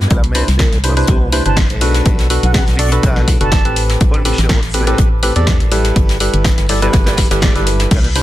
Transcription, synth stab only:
0.35 C3 D4 E4 B4 C5
0.84 C3 D4 E4 B4 C5
0.97 C3 D4 E4 B4 C5
1.33 C3 D4 E4 B4 C5
1.46 C3 D4 E4 B4 C5
1.81 B2 D4 F#4 A4 B4
2.30 B2 D4 F#4 A4 B4
2.79 B2 D4 F#4 A4 D5
2.92 B2 D4 F#4 A4 B4
3.41 B2 D4 F#4 A4 B4
3.65 A2 C4 G4 A4 B4
4.25 A2 C4 G4 A4 B4
4.74 A2 C4 G4 A4 B4
4.87 A2 C4 G4 A4 B4
5.23 A2 C4 G4 A4 B4
5.36 A2 C4 G4 A4 D5
5.72 G3 E4 G4 A4 B4
6.20 G3 E4 G4 A4 B4
6.69 G3 E4 G4 A4 D5
6.82 G3 E4 G4 A4 B4
7.31 G3 E4 G4 A4 B4
7.42 G3 E4 G4 A4 D5
7.56 G3 E4 G4 A4 B4
8.16 C3 D4 E4 B4 C5

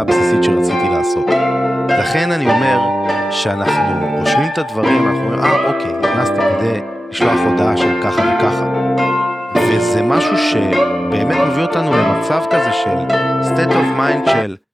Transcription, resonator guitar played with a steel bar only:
0.11 C5 A5
0.69 C5 G5
1.30 A4 F5
1.89 C5 G5
2.49 D5 A#5
3.09 D5 A5
3.68 A#4 G5
4.26 D5 A5
4.85 E4 C5
5.44 G4 E5
6.03 G4 D5
6.40 E4 C5
7.21 C4 G4
7.80 F4 C5
8.17 A3 F4
8.98 F4 C5
9.56 F4 D5
10.17 A4 E5
10.72 F4 D5
11.33 F4 D5
11.93 A4 E5
12.51 A4 E5
12.62 F5
13.09 A4 E5
13.71 C4 A4
14.27 G4 E5

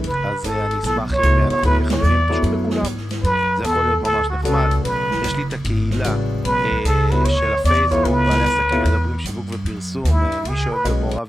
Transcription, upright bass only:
0.03 F#1
0.30 muted upright bass stroke
0.43 G#1
0.83 B1
1.23 C#2
1.49 muted upright bass stroke
1.63 D2
2.03 E2
2.43 F#2
2.83 G#2
3.23 F#2
3.63 E2
4.04 D2
4.44 C#2
4.84 B1
5.24 F#1
5.64 G#1
6.05 A1
6.45 B1
6.84 C#2
7.24 D2
7.64 E2
8.05 C#2
8.44 D2
8.85 E2
9.25 G2
9.64 F#2
10.04 D#2
10.44 C#2
10.70 muted upright bass stroke
10.84 B1

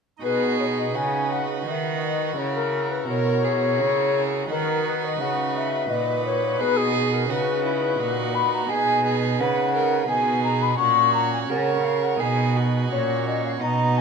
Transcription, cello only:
0.23 B2
0.95 C#3
1.66 D#3
2.37 C#3
3.09 B2
3.79 C#3
4.50 D#3
5.20 C#3
5.90 A#2
6.60 B2
7.29 C#3
7.99 A#2
8.70 B2
9.40 C#3
10.09 B2
10.79 A#2
11.50 C#3
12.20 B2
12.92 A#2
13.63 B2

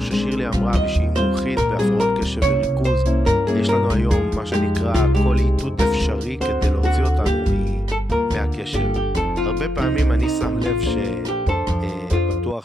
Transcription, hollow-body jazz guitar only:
0.75 D#5
1.16 C5
1.57 A#4
1.79 G#4
2.00 A#4
2.42 C#5
2.85 C5
3.26 A#4
3.47 G#4
3.69 A#4
4.11 G#4
4.52 G4
4.94 F4
5.15 G4
5.80 A#4
6.41 C5
6.85 F#4
7.26 G4
7.92 A4
8.12 A#4
8.75 G4
8.96 G4
9.17 A4
9.37 F4
9.82 D#4
10.23 D#4
10.66 F4
11.28 G4
11.49 A4
12.13 F4

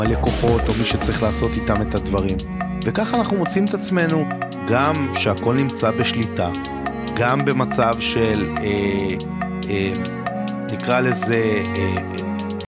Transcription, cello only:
1.12 A#3
1.97 G#3
2.39 F#3
3.03 A#3
3.46 G#3
3.88 F#3
4.52 C#4
5.37 A#3
5.80 A#3
6.44 C#4
6.86 A#3
7.29 G#3
7.93 A#3
8.77 G#3
9.20 F#3
9.84 A#3
10.27 G#3
10.69 F#3
11.33 A#3
12.18 G#3
12.61 F#3

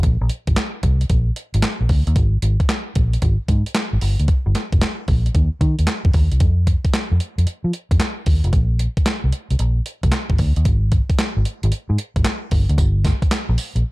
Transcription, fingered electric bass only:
0.03 A#1
0.21 A#1
0.48 G#1
0.83 C2
1.10 A#1
1.54 G#1
1.81 A#1
1.89 D2
2.07 D#2
2.16 G#1
2.42 G#1
2.96 A#1
3.22 G#1
3.49 G#2
3.93 G#1
4.02 G1
4.20 D2
4.46 G1
4.73 F1
5.08 A#1
5.35 D#2
5.61 D#3
5.79 D#2
6.05 F2
6.14 D#2
6.32 C2
6.41 F2
7.12 F2
7.38 F2
7.47 muted fingered electric bass stroke
7.64 F3
7.91 F2
8.27 D#2
8.44 F1
8.53 A#1
9.24 C2
9.51 C2
9.59 A#1
10.03 C2
10.30 G#1
10.39 D2
10.57 D#2
10.66 G#1
11.37 G#1
11.64 G#1
11.72 muted fingered electric bass stroke
11.90 G#2
12.16 G#1
12.52 G1
12.69 D2
12.78 G1
13.49 A#1
13.76 A#1

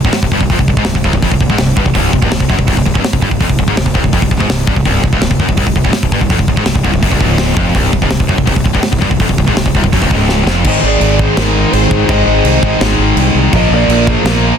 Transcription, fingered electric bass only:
0.04 C#1
0.13 muted fingered electric bass stroke
0.22 C1
0.31 G1
0.40 C1
0.50 F1
0.59 C1
0.68 C1
0.76 G#1
0.83 C1
0.95 C1
1.04 C1
1.13 C1
1.23 F1
1.31 C1
1.40 C1
1.49 G#1
1.59 C1
1.77 G1
1.85 C1
1.95 C1
2.13 C1
2.22 C#1
2.31 C1
2.40 C1
2.50 F#1
2.59 C1
2.68 C1
2.77 C1
2.86 C1
2.95 C#1
3.04 muted fingered electric bass stroke
3.13 C1
3.22 G1
3.31 C1
3.40 F1
3.49 C1
3.59 C1
3.68 G#1
3.77 C1
3.86 C1
3.95 C1
4.04 C1
4.13 F1
4.22 C1
4.31 C1
4.40 G#1
4.49 C1
4.68 G1
4.76 C1
4.85 C1
5.03 C1
5.12 C#1
5.21 C1
5.31 C1
5.39 F#1
5.48 C1
5.57 C1
5.67 C1
5.76 C1
5.84 C#1
5.94 muted fingered electric bass stroke
6.03 C1
6.11 G1
6.21 C1
6.30 F1
6.39 C1
6.48 C1
6.57 G#1
6.66 C1
6.75 C1
6.84 C1
6.94 C1
7.03 F#1
7.11 C1
7.20 C#1
7.56 F1
7.75 C1
7.93 C1
8.02 C#1
8.10 C1
8.19 C1
8.29 F#1
8.38 C1
8.47 C1
8.56 C1
8.65 C1
8.74 C#1
8.82 muted fingered electric bass stroke
8.92 C1
9.02 G1
9.11 C1
9.20 F1
9.29 C1
9.38 C1
9.48 G#1
9.57 C1
9.66 C1
9.75 C1
9.84 C1
9.93 F#1
10.02 C1
10.11 C#1
10.46 F1
10.65 G#1
10.83 G#1
11.01 G#1
11.37 G#1
11.73 G#1
11.91 G#1
12.09 G#1
12.27 G#1
12.44 C2
12.62 G#1
12.81 G#1
12.99 G#1
13.16 C2
13.35 C2
13.53 A#1
13.71 A#1
13.88 A#1
14.24 A#1

